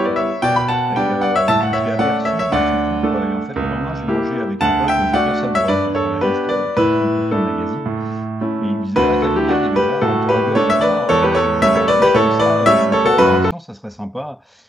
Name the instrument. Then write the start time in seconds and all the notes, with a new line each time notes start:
grand piano
Already playing: G3 B3 E4
0.05 B4 D5
0.16 C#5 E5
0.42 B2 D5 G5
0.56 G5 B5
0.68 F#5 A5
0.96 G3 B3 D4 D5 G5
1.21 D5 F#5
1.36 C#5 E5
1.48 A2 E5 A5
1.61 F#5 A5
1.73 C#5 E5
1.99 A3 C#4 A4 D5 F#5
2.25 C#5 E5
2.39 C#5 E5
2.52 D2 D5 F#5
3.03 A3 D4 A4
3.56 C#2
4.08 A#3 E4 G4
4.61 D2 F#5 A5
4.88 E5 G5
5.13 A3 D4 F#4 D5 F#5
5.55 C#5 E5
5.68 G2 B4 D5
5.95 A4 C#5
6.21 B3 D4 G4 B4
6.49 B4 D5
6.77 A2 E4 B4
7.31 A3 D4 E4 A4
7.86 A2
8.41 A3 C#4 E4
8.96 D2 F#4 B4
9.22 F#4 A4
9.36 E4 G4
9.49 A3 D4 F#4
9.76 G4 B4
10.01 A2 F#4 A4
10.29 G4 B4
10.55 A3 D4 A4 C#5
10.70 C#5 E5
10.81 B4 D5
11.09 E2 A4 C#5
11.23 G4 B4
11.35 A4 C#5
11.62 G3 A3 C#4 C#5 E5
11.76 A4 C#5
11.88 B4 D5
12.02 G4 B4
12.14 A2 A4 C#5
12.39 B4 D5
12.66 G3 A3 C#4 C#5 E5
12.92 A4 C#5
13.06 F#4 A4
13.18 F#2 F#4 B4
13.44 F#4 A4